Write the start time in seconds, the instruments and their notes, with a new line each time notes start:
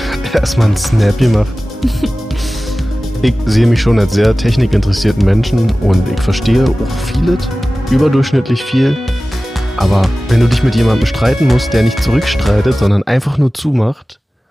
Already playing: string machine B3 C#4 F#4 C#5, alto saxophone C#4
0.01 synth arpeggio sound C#4
0.12 analog synth bass F#1, synth arpeggio sound F#4, closed hi-hat
0.24 synth arpeggio sound B4, closed hi-hat
0.37 analog synth bass C#2, synth arpeggio sound B3, kick, closed hi-hat
0.48 synth arpeggio sound C#4, closed hi-hat
0.61 analog synth bass F#2, synth arpeggio sound F#4, clap, closed hi-hat
0.73 analog synth bass F#2, synth arpeggio sound B3, kick, closed hi-hat
0.85 analog synth bass F#1, synth arpeggio sound C#5, kick, snare, clap, closed hi-hat
0.97 synth arpeggio sound B3, snare, closed hi-hat
1.09 analog synth bass F#1, synth arpeggio sound F#4, closed hi-hat
1.21 synth arpeggio sound B4, snare, closed hi-hat
1.34 analog synth bass G#1, string machine G#3 C4 D#4 C5, synth arpeggio sound C4, kick, closed hi-hat, mid tom, riser
1.46 synth arpeggio sound D#4, closed hi-hat
1.57 analog synth bass G#1, synth arpeggio sound G#4, closed hi-hat
1.70 synth arpeggio sound C5, closed hi-hat
1.82 analog synth bass G#1, synth arpeggio sound C4, kick, closed hi-hat, mid tom
1.94 synth arpeggio sound D#4, closed hi-hat
2.06 analog synth bass G#1, synth arpeggio sound G#4, closed hi-hat, high tom
2.18 synth arpeggio sound C5, closed hi-hat
2.31 analog synth bass G#1, synth arpeggio sound C4, kick, closed hi-hat, mid tom
2.43 synth arpeggio sound D#4, closed hi-hat
2.54 analog synth bass G#1, synth arpeggio sound G#4, closed hi-hat
2.67 analog synth bass G#1, synth arpeggio sound C5, closed hi-hat
2.79 analog synth bass G#1, synth arpeggio sound C4, kick, closed hi-hat, mid tom
2.91 synth arpeggio sound D#4, closed hi-hat
3.03 analog synth bass G#1, synth arpeggio sound G#4, closed hi-hat
3.14 synth arpeggio sound C5, closed hi-hat, high tom
3.27 analog synth bass G#1, synth arpeggio sound C4, string machine A#4, kick, closed hi-hat, mid tom
3.39 synth arpeggio sound D#4, closed hi-hat
3.51 analog synth bass G#1, synth arpeggio sound G#4, closed hi-hat, high tom
3.64 synth arpeggio sound C5, closed hi-hat
3.76 analog synth bass G#1, synth arpeggio sound C4, kick, closed hi-hat, mid tom
3.88 synth arpeggio sound D#4, closed hi-hat
4.00 analog synth bass G#1, synth arpeggio sound G#4, closed hi-hat
4.12 synth arpeggio sound C5, closed hi-hat
4.24 analog synth bass G#1, synth arpeggio sound C4, kick, closed hi-hat, mid tom
4.36 synth arpeggio sound D#4, closed hi-hat
4.48 analog synth bass G#1, synth arpeggio sound G#4, closed hi-hat
4.60 analog synth bass G#1, synth arpeggio sound C5, kick, closed hi-hat
4.73 analog synth bass G#1, synth arpeggio sound C4, kick, closed hi-hat, mid tom
4.84 synth arpeggio sound D#4, closed hi-hat
4.97 analog synth bass G#1, synth arpeggio sound G#4, closed hi-hat
5.08 synth arpeggio sound C5, closed hi-hat
5.21 analog synth bass F#1, synth arpeggio sound B3, string machine B3 C#4 F#4 C#5, kick, closed hi-hat, mid tom
5.33 synth arpeggio sound C#4, closed hi-hat
5.45 analog synth bass F#1, synth arpeggio sound F#4, closed hi-hat, mid tom
5.57 synth arpeggio sound B4, closed hi-hat
5.69 analog synth bass F#1, synth arpeggio sound B3, kick, closed hi-hat, mid tom
5.82 synth arpeggio sound C#4, closed hi-hat
5.94 analog synth bass F#1, synth arpeggio sound F#4, closed hi-hat, mid tom, high tom
6.06 synth arpeggio sound B4, closed hi-hat
6.17 analog synth bass F#1, synth arpeggio sound B3, kick, closed hi-hat, mid tom
6.30 synth arpeggio sound C#4, closed hi-hat
6.42 analog synth bass F#1, synth arpeggio sound F#4, closed hi-hat, mid tom
6.54 analog synth bass F#1, synth arpeggio sound B4, closed hi-hat
6.66 analog synth bass F#1, synth arpeggio sound B3, kick, closed hi-hat, mid tom
6.78 synth arpeggio sound C#4, closed hi-hat
6.90 analog synth bass F#1, synth arpeggio sound F#4, closed hi-hat, mid tom
7.02 synth arpeggio sound B4, closed hi-hat, high tom
7.14 analog synth bass F#1, synth arpeggio sound B3, string machine B4, kick, closed hi-hat, mid tom
7.26 synth arpeggio sound C#4, closed hi-hat, mid tom
7.39 analog synth bass F#1, synth arpeggio sound F#4, closed hi-hat, mid tom, high tom
7.51 synth arpeggio sound B4, closed hi-hat, mid tom
7.63 analog synth bass F#1, synth arpeggio sound B3, kick, closed hi-hat, mid tom
7.75 synth arpeggio sound C#4, closed hi-hat, mid tom
7.87 analog synth bass F#1, synth arpeggio sound F#4, closed hi-hat, mid tom
7.99 synth arpeggio sound B4, closed hi-hat, mid tom
8.11 synth arpeggio sound B3
8.23 synth arpeggio sound C#4
8.35 synth arpeggio sound B4
8.47 synth arpeggio sound F#4
8.60 synth arpeggio sound F#4, alto saxophone B4
8.72 synth arpeggio sound F#4
8.84 synth arpeggio sound C#5
8.96 synth arpeggio sound B3
9.08 analog synth bass B1, string machine B3 D#4 F#4 D#5, alto saxophone B4, kick, closed hi-hat, crash, tambourine
9.20 synth arpeggio sound D#4, closed hi-hat, tambourine
9.32 analog synth bass B1, synth arpeggio sound F#4, alto saxophone F#4, clap, closed hi-hat, tambourine
9.44 synth arpeggio sound B4, closed hi-hat, tambourine
9.56 analog synth bass B1, synth arpeggio sound B3, kick, clap, closed hi-hat, tambourine
9.68 synth arpeggio sound D#4, closed hi-hat, tambourine
9.80 analog synth bass B1, synth arpeggio sound F#4, alto saxophone G#4, closed hi-hat, high tom, tambourine
9.92 synth arpeggio sound B4, closed hi-hat, tambourine
10.04 analog synth bass B1, synth arpeggio sound B3, kick, clap, closed hi-hat, tambourine
10.16 synth arpeggio sound D#4, closed hi-hat, tambourine
10.29 analog synth bass B1, synth arpeggio sound F#4, alto saxophone F#4, closed hi-hat, tambourine
10.41 analog synth bass B1, synth arpeggio sound B4, closed hi-hat, tambourine
10.53 analog synth bass B1, synth arpeggio sound B3, alto saxophone F#4, kick, clap, closed hi-hat, tambourine
10.65 synth arpeggio sound D#4, closed hi-hat, tambourine
10.77 analog synth bass B1, synth arpeggio sound F#4, alto saxophone B4, closed hi-hat, tambourine
10.89 synth arpeggio sound B4, closed hi-hat, high tom, tambourine
11.01 analog synth bass C#2, string machine G#3 C#4 E4 C#5, synth arpeggio sound C#4, alto saxophone C#5, kick, closed hi-hat, tambourine
11.14 synth arpeggio sound E4, closed hi-hat, tambourine
11.25 analog synth bass C#2, synth arpeggio sound G#4, closed hi-hat, high tom, tambourine
11.37 synth arpeggio sound C#5, closed hi-hat, tambourine
11.50 analog synth bass C#2, synth arpeggio sound C#4, kick, clap, closed hi-hat, tambourine
11.61 synth arpeggio sound E4, closed hi-hat, tambourine
11.74 analog synth bass C#2, synth arpeggio sound G#4, closed hi-hat, tambourine
11.86 synth arpeggio sound C#5, closed hi-hat, tambourine
11.98 analog synth bass C#2, synth arpeggio sound C#4, kick, clap, closed hi-hat, tambourine
12.10 synth arpeggio sound E4, closed hi-hat, tambourine
12.22 analog synth bass C#2, synth arpeggio sound G#4, clap, closed hi-hat, tambourine
12.34 analog synth bass C#2, synth arpeggio sound C#5, kick, closed hi-hat
12.46 analog synth bass C#2, synth arpeggio sound C#4, alto saxophone A#4, kick, clap, closed hi-hat, tambourine
12.59 synth arpeggio sound E4, closed hi-hat, tambourine
12.71 analog synth bass C#2, synth arpeggio sound G#4, closed hi-hat, tambourine
12.83 synth arpeggio sound C#5, closed hi-hat, tambourine